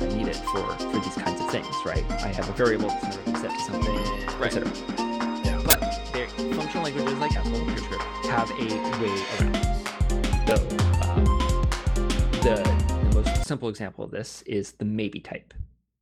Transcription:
Already playing: D#1 C4 D#4 F4 G4 A#4 F5 G5
0.01 C4 F4 G4 C5
0.10 shekere
0.23 snare, shekere
0.33 shekere
0.47 C6, shekere
0.56 clap, shekere
0.70 shekere
0.79 C4 F4 G4 D#5, shekere
0.93 C6, snare, shekere
1.03 shekere
1.16 snare, shekere
1.26 C4 F4 G4 D#5 A#5, shekere
1.40 C4 F4 G4 D#5 A#5, shekere
1.49 clap, shekere
1.63 C6, closed hi-hat, shekere
1.72 C6, shekere
1.87 shekere
1.95 D#1 C4 D#4, closed hi-hat, shekere
2.09 F5, snare, shekere
2.19 shekere
2.29 G4, shekere
2.42 clap, shekere
2.57 shekere
2.66 A#3 D#4 F4 D5, shekere
2.74 D#6
2.79 snare, closed hi-hat, shekere
2.89 G5, shekere
3.03 G5, snare, shekere
3.12 shekere
3.26 A#3 D#4 F4 D5, closed hi-hat, shekere
3.35 clap, shekere
3.49 A#5, closed hi-hat, shekere
3.58 shekere
3.73 A#3 D#4 F4 C5, shekere
3.82 D#1 C6, closed hi-hat, shekere
3.95 C6, snare, shekere
4.05 shekere
4.19 shekere
4.28 clap, shekere
4.42 closed hi-hat, shekere
4.51 A#3 D#4 F4 D5, shekere
4.65 snare, closed hi-hat, shekere
4.75 closed hi-hat, shekere
4.88 snare, shekere
4.98 A#3 D#4 F4 D5 A#5, shekere
5.12 closed hi-hat, shekere
5.21 A#3 D#4 F4 D5, clap, shekere
5.35 closed hi-hat, shekere
5.45 G#1 G#3 A#3 C4 G4 G#4 C5, closed hi-hat, shekere
5.59 shekere
5.67 closed hi-hat, shekere
5.80 F5 A#5, snare, shekere
5.90 C6, shekere
6.05 shekere
6.14 clap, shekere
6.28 closed hi-hat, shekere
6.38 A#3 G4 G#4 C5, shekere
6.52 snare, closed hi-hat, shekere
6.60 G#5, closed hi-hat, shekere
6.75 G#5, snare, shekere
6.85 shekere
6.98 A#3 G4 G#4 C5, closed hi-hat, shekere
7.07 clap, shekere
7.21 A#5, closed hi-hat, shekere
7.31 G#1, closed hi-hat, shekere
7.45 A#3 G4 G#4 A#4, shekere
7.54 closed hi-hat, shekere
7.68 snare, shekere
7.77 shekere
7.91 C6, shekere
8.00 clap, shekere
8.14 closed hi-hat, shekere
8.23 A#3 G4 G#4 C5, shekere
8.38 C6, snare, closed hi-hat, shekere
8.46 closed hi-hat, reverse cymbal, shekere
8.60 snare, shekere
8.70 A#3 G4 G#4 C5 A#5, shekere
8.84 A#3 G4 G#4 C5 A#5, closed hi-hat, shekere
8.93 clap, shekere
9.07 C6, shekere
9.17 C6, shekere
9.31 shekere
9.40 G#3 C4 D4 F4 G4 D5, kick, closed hi-hat
9.54 F5, snare
9.63 F1, open hi-hat
9.80 C5
9.86 clap
10.01 F1, closed hi-hat
10.10 G#3 F4 G4 D5, open hi-hat
10.24 snare, closed hi-hat
10.33 F1 G#5, closed hi-hat
10.47 G#5, snare
10.56 F1, kick, open hi-hat
10.70 G#3 F4 G4 D5, closed hi-hat
10.79 F2, clap
10.93 A#5, kick, closed hi-hat
11.03 open hi-hat
11.17 C2 G#3 F4 G4 C5
11.26 C6, kick, closed hi-hat
11.40 C6, snare
11.49 F1, open hi-hat
11.63 kick
11.72 clap
11.87 F1, closed hi-hat
11.96 G#3 F4 G4 D5, open hi-hat
12.10 snare, closed hi-hat
12.19 F1, closed hi-hat
12.33 snare
12.42 F1 G#3 F4 G4 D5 A#5, kick, open hi-hat
12.56 closed hi-hat
12.65 D#2 G#3 F4 G4 D5, clap
12.80 kick, closed hi-hat
12.89 D#3 A#3 C4 F4 G4 D#5, open hi-hat
13.03 A#1
13.12 kick, closed hi-hat
13.18 A#4
13.26 F5, snare
13.33 D#1 F5, open hi-hat

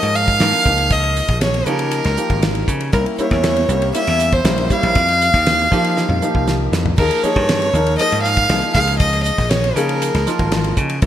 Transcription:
Already playing: F3 A#3 D#4 A#4 D#5
0.03 G#2, ride
0.15 F5, hi-hat pedal
0.28 kick, ride
0.40 G#2 F3 A#3 D#4 A#4, snare, hi-hat pedal, ride
0.53 ride
0.65 C#2 F3 A#3 D#4 G4, kick, hi-hat pedal
0.78 ride
0.90 D#5, kick, hi-hat pedal, ride
1.03 ride
1.16 hi-hat pedal
1.28 A#1, kick, ride
1.41 C#5, snare, hi-hat pedal, ride
1.54 ride
1.66 C#3 F3 A#3 D#4 G4 A#4, hi-hat pedal
1.79 ride
1.91 hi-hat pedal, ride
2.04 C#2, snare, ride
2.16 F3 A#3 D#4 G4, hi-hat pedal
2.29 G#1, kick, ride
2.42 snare, hi-hat pedal, ride
2.55 ride
2.68 C#3, kick, hi-hat pedal
2.81 ride
2.93 C2 G3 A#3 C#4 E4 A#4, kick, hi-hat pedal, ride
3.06 ride
3.17 G3 A#3 C#4 E4 C#5, muted slap bass stroke, hi-hat pedal
3.31 E2, kick, snare, ride
3.44 snare, hi-hat pedal, ride
3.56 ride
3.68 C2 G3 A#3 C#4 G4, hi-hat pedal
3.82 ride
3.94 G3 A#3 C#4 E4 E5, hi-hat pedal, ride
4.07 E2, snare, ride
4.19 hi-hat pedal
4.32 C5, kick, ride
4.44 A#1 G3 A#3 C#4 E4, snare, hi-hat pedal, ride
4.58 ride
4.69 G3 A#3 C#4 E4 F5, kick, hi-hat pedal
4.83 A#1, ride
4.95 F2, kick, hi-hat pedal, ride
5.08 ride
5.21 hi-hat pedal
5.34 D#2, kick, snare, ride
5.46 snare, hi-hat pedal, ride
5.59 ride
5.71 F3 A#3 D#4 G4, kick, hi-hat pedal
5.84 ride
5.97 snare, hi-hat pedal
6.09 F2, high tom
6.22 F3 A#3 D#4 G4, hi-hat pedal
6.34 C2, kick
6.47 snare, hi-hat pedal
6.72 F2, snare, hi-hat pedal
6.86 floor tom
6.97 D#2 F3 A#3 D#4 G#4 A#4, kick, crash
7.11 ride
7.23 F3 A#3 D#4 G#4 C#5, muted slap bass stroke, hi-hat pedal
7.36 G2, kick, ride
7.49 snare, hi-hat pedal, ride
7.62 ride
7.73 D#2 F3 A#3 D#4 A#4, hi-hat pedal
7.86 ride
7.98 F3 A#3 D#4 G#4 D#5, hi-hat pedal, ride
8.12 G#2, ride
8.22 F5, hi-hat pedal
8.37 kick, ride
8.49 C2 F3 A#3 D#4 G#4, snare, hi-hat pedal, ride
8.62 ride
8.74 C#2 F3 A#3 D#4 G#4 F5, kick, hi-hat pedal
8.87 ride
8.99 D#5, kick, hi-hat pedal, ride
9.13 ride
9.23 D#5, hi-hat pedal
9.38 A#1, kick, snare, ride
9.49 C#5, snare, hi-hat pedal, ride
9.64 ride
9.75 C#3 F3 A#3 D#4 G#4 A#4, hi-hat pedal
9.89 ride
10.02 hi-hat pedal, ride
10.14 C#2, snare, ride
10.26 F3 A#3 D#4 F4, snare, hi-hat pedal
10.39 G#1, kick, ride
10.52 snare, hi-hat pedal, ride
10.64 ride
10.77 C#3, kick, hi-hat pedal
10.89 ride
11.02 C2 A#3 C#4 E4 G4, kick, hi-hat pedal, ride

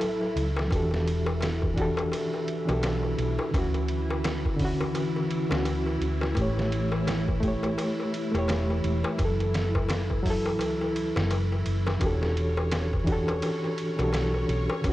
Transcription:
Already playing: A1 F#3 E4 A4, swell
0.00 ride, darbuka tek
0.21 darbuka tek
0.36 C#2, ride
0.57 snare, darbuka tek
0.68 E1 E3 D4 E4, kick, darbuka tek
0.72 F#4 G4 A4, ride
0.91 snare, darbuka tek
1.07 ride
1.26 darbuka tek
1.41 snare, ride, darbuka tek
1.62 kick, darbuka tek
1.74 E3 D4 F#4, kick, ride
1.80 G4 A4
1.97 ride, darbuka tek
2.12 ride, darbuka tek
2.34 darbuka tek
2.48 ride
2.65 B1 E3 D4 F#4, ride, darbuka tek
2.71 G4 A4
2.83 snare, ride, darbuka tek
3.03 darbuka tek
3.18 B1, ride
3.39 darbuka tek
3.51 D2 D3 C#4, kick, ride, darbuka tek
3.59 F#4
3.74 ride, darbuka tek
3.88 ride
4.11 darbuka tek
4.24 snare, ride, darbuka tek
4.45 kick, darbuka tek
4.57 D3, kick, open hi-hat
4.61 C#4 F#4
4.81 darbuka tek
4.95 A1, ride, darbuka tek
5.16 darbuka tek
5.31 ride
5.49 D2 D3 C#4, snare, darbuka tek
5.56 F#4
5.65 ride, darbuka tek
5.86 darbuka tek
6.01 D2, ride
6.21 snare, darbuka tek
6.34 A1 A3, kick, ride, darbuka tek
6.38 G4 C#5
6.57 snare, darbuka tek
6.72 ride
6.92 darbuka tek
7.07 snare, ride, darbuka tek
7.28 kick, darbuka tek
7.40 A3 G4, kick, ride
7.48 C#5
7.63 ride, darbuka tek
7.78 ride, darbuka tek
8.00 darbuka tek
8.14 ride
8.31 E1 A3 G4, ride, darbuka tek
8.39 C#5
8.48 snare, ride, darbuka tek
8.70 darbuka tek
8.84 E1, ride
9.04 darbuka tek
9.17 F#1 F#3 E4, kick, ride, darbuka tek
9.25 A4
9.40 ride, darbuka tek
9.54 snare, ride
9.75 kick, darbuka tek
9.89 snare, ride, darbuka tek
10.10 kick, darbuka tek
10.23 F#3 E4, kick, open hi-hat
10.30 A4
10.46 darbuka tek
10.59 C#2, ride, darbuka tek
10.81 darbuka tek
10.96 ride
11.16 F#1, snare, darbuka tek
11.31 ride, darbuka tek
11.52 darbuka tek
11.66 F#1, ride
11.87 snare, darbuka tek
11.98 E1 E3 D4 F#4 C#5, kick, ride, darbuka tek
12.04 G4 A4
12.21 snare, darbuka tek
12.37 ride
12.57 darbuka tek
12.71 snare, ride, darbuka tek
12.93 kick, darbuka tek
13.04 E3 D4 F#4, kick, ride
13.10 G4 A4
13.28 ride, darbuka tek
13.42 ride, darbuka tek
13.64 darbuka tek
13.78 ride
13.96 B1 E3 D4 F#4, ride, darbuka tek
14.02 G4 A4
14.13 snare, ride, darbuka tek
14.34 darbuka tek
14.49 B1, ride
14.70 darbuka tek
14.81 D2 D3 C#4, kick, ride, darbuka tek
14.89 F#4

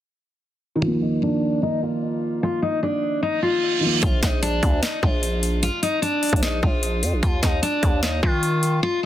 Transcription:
0.75 D#3
0.81 F3 F4
0.87 A#3
1.02 D#4
1.23 D4
1.63 D#4
1.83 F4
2.43 F4
2.62 D#4
2.83 D4
3.23 D#4, reverse cymbal
3.42 F4
3.80 D#3 F3
3.86 A#3
4.03 A#1 F4, kick, closed hi-hat
4.23 A#1 D#4, kick, snare, closed hi-hat
4.42 D4, closed hi-hat
4.63 D2, kick, closed hi-hat
4.82 D#4, snare, closed hi-hat
5.03 A#1 F4, kick
5.23 closed hi-hat
5.43 closed hi-hat
5.63 F4, closed hi-hat
5.83 D#4, closed hi-hat
6.02 D4, closed hi-hat
6.23 closed hi-hat, open hi-hat
6.29 A#1, kick, closed hi-hat
6.36 closed hi-hat
6.43 D#4, snare, closed hi-hat
6.63 A#1 F4, kick
6.83 closed hi-hat
7.03 F2, closed hi-hat
7.13 A#1
7.23 D#2 F4, kick, closed hi-hat
7.42 D#2 D#4, kick, snare, closed hi-hat
7.63 D4, closed hi-hat
7.83 D#2, kick, closed hi-hat
8.03 D#4, snare, closed hi-hat
8.23 D#3 F4, kick
8.43 closed hi-hat
8.63 closed hi-hat
8.83 F4

